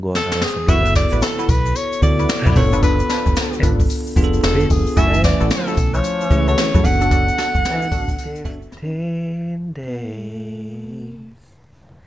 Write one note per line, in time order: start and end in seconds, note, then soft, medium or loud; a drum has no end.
0.15 0.44 A4 loud
0.15 snare medium
0.32 snare medium
0.42 0.71 G#4 loud
0.42 snare medium
0.68 1.05 F#1 loud
0.68 1.56 B3 medium
0.68 0.86 E4 medium
0.68 1.56 E4 medium
0.68 0.86 F#4 medium
0.68 1.56 F#4 medium
0.68 1.56 A4 medium
0.68 0.86 B4 loud
0.68 0.96 E5 loud
0.68 kick loud
0.68 closed hi-hat medium
0.68 tambourine medium
0.68 shaker medium
0.85 closed hi-hat medium
0.85 shaker medium
0.95 1.24 D5 loud
0.95 kick loud
0.95 snare medium
0.95 closed hi-hat medium
0.95 tambourine medium
0.95 shaker soft
1.12 1.20 A1 medium
1.12 1.24 E4 medium
1.12 1.24 F#4 medium
1.12 1.24 B4 loud
1.12 closed hi-hat soft
1.12 shaker medium
1.22 1.51 A4 medium
1.22 snare loud
1.22 tambourine loud
1.22 shaker medium
1.39 1.51 E4 medium
1.39 1.51 F#4 medium
1.39 1.51 B4 medium
1.39 closed hi-hat medium
1.39 shaker medium
1.49 1.71 B1 medium
1.49 1.78 B4 medium
1.49 kick loud
1.49 closed hi-hat medium
1.49 tambourine medium
1.49 shaker soft
1.65 closed hi-hat medium
1.65 shaker medium
1.75 2.03 C#5 loud
1.75 closed hi-hat medium
1.75 tambourine medium
1.75 shaker medium
1.92 closed hi-hat medium
1.92 shaker soft
2.02 2.25 D2 medium
2.02 2.54 B3 medium
2.02 2.56 E4 medium
2.02 2.56 F#4 medium
2.02 2.55 A4 medium
2.02 2.58 D5 loud
2.02 kick loud
2.02 closed hi-hat medium
2.02 shaker medium
2.19 2.31 E4 medium
2.19 2.31 F#4 medium
2.19 2.31 B4 medium
2.19 closed hi-hat medium
2.19 shaker soft
2.29 snare loud
2.29 tambourine loud
2.29 shaker medium
2.46 2.54 F#2 loud
2.46 2.58 E4 medium
2.46 2.58 F#4 medium
2.46 2.58 B4 medium
2.46 kick loud
2.46 closed hi-hat medium
2.46 shaker medium
2.55 3.01 F#1 medium
2.55 3.43 B3 medium
2.55 3.43 D4 medium
2.55 3.44 F4 medium
2.55 3.44 A4 medium
2.55 2.83 C#5 loud
2.55 kick medium
2.55 open hi-hat medium
2.55 tambourine medium
2.55 shaker medium
2.72 2.81 D4 medium
2.72 2.81 F4 medium
2.72 2.82 A4 medium
2.72 2.82 B4 medium
2.72 closed hi-hat medium
2.72 shaker medium
2.82 3.00 D4 medium
2.82 3.01 F4 medium
2.82 3.01 A4 medium
2.82 3.01 B4 loud
2.82 3.60 B4 medium
2.82 kick loud
2.82 closed hi-hat medium
2.82 tambourine medium
2.82 shaker medium
2.99 closed hi-hat medium
2.99 shaker soft
3.09 3.27 D4 medium
3.09 3.27 F4 medium
3.09 3.28 A4 medium
3.09 3.28 B4 medium
3.09 snare medium
3.09 closed hi-hat medium
3.09 tambourine medium
3.09 shaker medium
3.26 3.35 F1 medium
3.26 kick medium
3.26 closed hi-hat soft
3.26 shaker medium
3.36 snare loud
3.36 tambourine loud
3.36 shaker medium
3.53 closed hi-hat soft
3.53 shaker medium
3.63 3.85 G#1 loud
3.63 3.81 D4 medium
3.63 3.81 F4 medium
3.63 3.81 A4 medium
3.63 3.81 B4 medium
3.63 kick loud
3.63 closed hi-hat medium
3.63 tambourine medium
3.63 shaker soft
3.80 kick loud
3.80 closed hi-hat medium
3.80 shaker medium
3.90 closed hi-hat medium
3.90 tambourine medium
3.90 shaker medium
4.07 closed hi-hat medium
4.07 shaker soft
4.16 4.39 F1 loud
4.16 4.84 B3 medium
4.16 4.84 D4 medium
4.16 4.84 F4 medium
4.16 4.25 G#4 medium
4.16 kick loud
4.16 closed hi-hat medium
4.16 shaker medium
4.24 4.88 A4 loud
4.33 closed hi-hat medium
4.33 shaker soft
4.43 4.66 E1 loud
4.43 4.73 A4 medium
4.43 snare loud
4.43 tambourine loud
4.43 shaker medium
4.60 closed hi-hat soft
4.60 shaker medium
4.70 4.84 F1 medium
4.70 4.99 G#4 medium
4.70 kick medium
4.70 open hi-hat medium
4.70 tambourine medium
4.70 shaker medium
4.87 closed hi-hat medium
4.87 shaker medium
4.97 5.33 F#1 loud
4.97 5.84 A3 medium
4.97 5.85 C#4 medium
4.97 5.15 E4 medium
4.97 5.85 E4 medium
4.97 5.15 F#4 medium
4.97 5.15 A4 loud
4.97 5.24 E5 loud
4.97 5.85 G#5 medium
4.97 kick loud
4.97 closed hi-hat medium
4.97 tambourine medium
4.97 shaker medium
5.14 closed hi-hat medium
5.14 shaker medium
5.24 5.49 D5 loud
5.24 kick loud
5.24 snare medium
5.24 closed hi-hat medium
5.24 tambourine medium
5.24 shaker medium
5.40 5.49 A1 loud
5.40 5.52 E4 medium
5.40 5.52 F#4 medium
5.40 5.53 A4 loud
5.40 closed hi-hat soft
5.40 shaker medium
5.50 5.96 A4 medium
5.50 snare loud
5.50 tambourine loud
5.50 shaker medium
5.67 5.79 E4 medium
5.67 5.79 F#4 medium
5.67 5.79 A4 medium
5.67 closed hi-hat soft
5.67 shaker medium
5.77 6.00 B1 medium
5.77 kick loud
5.77 closed hi-hat medium
5.77 tambourine medium
5.77 shaker soft
5.94 6.48 C#5 loud
5.94 closed hi-hat medium
5.94 shaker medium
6.04 closed hi-hat medium
6.04 tambourine medium
6.04 shaker medium
6.21 closed hi-hat medium
6.21 shaker soft
6.30 6.53 C#2 medium
6.30 6.84 A3 medium
6.30 6.85 C#4 medium
6.30 6.85 E4 medium
6.30 6.85 G#4 medium
6.30 kick loud
6.30 closed hi-hat medium
6.30 shaker medium
6.47 6.59 E4 medium
6.47 6.59 F#4 medium
6.47 6.60 A4 medium
6.47 6.87 C#5 loud
6.47 closed hi-hat medium
6.47 shaker soft
6.58 snare loud
6.58 tambourine loud
6.58 shaker medium
6.74 6.83 F#2 medium
6.74 6.86 E4 medium
6.74 6.86 F#4 medium
6.74 6.86 A4 medium
6.74 kick loud
6.74 closed hi-hat medium
6.74 shaker medium
6.84 7.29 F#1 loud
6.84 7.72 B3 medium
6.84 7.72 D4 medium
6.84 7.72 F#4 medium
6.84 7.73 A4 medium
6.84 8.72 F#5 loud
6.84 kick medium
6.84 open hi-hat medium
6.84 tambourine medium
6.84 shaker medium
7.01 7.10 D4 medium
7.01 7.10 F#4 medium
7.01 7.10 A4 medium
7.01 closed hi-hat medium
7.01 shaker medium
7.11 7.29 D4 medium
7.11 7.29 F#4 medium
7.11 7.29 A4 loud
7.11 kick loud
7.11 closed hi-hat medium
7.11 tambourine medium
7.11 shaker medium
7.28 closed hi-hat medium
7.28 shaker medium
7.38 7.56 D4 medium
7.38 7.56 F#4 medium
7.38 7.56 A4 medium
7.38 snare medium
7.38 closed hi-hat medium
7.38 tambourine medium
7.38 shaker medium
7.55 7.63 F#1 medium
7.55 kick medium
7.55 closed hi-hat soft
7.55 shaker medium
7.65 snare loud
7.65 tambourine loud
7.65 shaker medium
7.82 closed hi-hat medium
7.82 shaker medium
7.91 8.14 A1 medium
7.91 8.09 D4 medium
7.91 8.09 F#4 medium
7.91 8.10 A4 medium
7.91 kick loud
7.91 open hi-hat medium
7.91 tambourine medium
7.91 shaker soft
8.08 kick loud
8.08 closed hi-hat medium
8.08 shaker medium
8.19 closed hi-hat medium
8.19 tambourine medium
8.19 shaker medium
8.35 closed hi-hat medium
8.35 shaker soft
8.45 8.67 F#1 loud
8.45 9.12 B3 medium
8.45 9.13 D4 medium
8.45 9.13 F#4 medium
8.45 9.13 A4 loud
8.45 8.70 E5 medium
8.45 kick loud
8.45 closed hi-hat medium
8.45 shaker medium
8.62 closed hi-hat medium
8.62 shaker soft
8.72 8.95 E1 loud
8.72 9.22 B5 medium
8.72 snare loud
8.72 tambourine loud
8.72 shaker medium
8.88 closed hi-hat soft
8.88 shaker medium
8.99 9.13 F#1 medium
8.99 kick medium
8.99 open hi-hat medium
8.99 tambourine medium
8.99 shaker medium
9.16 closed hi-hat medium
9.16 shaker medium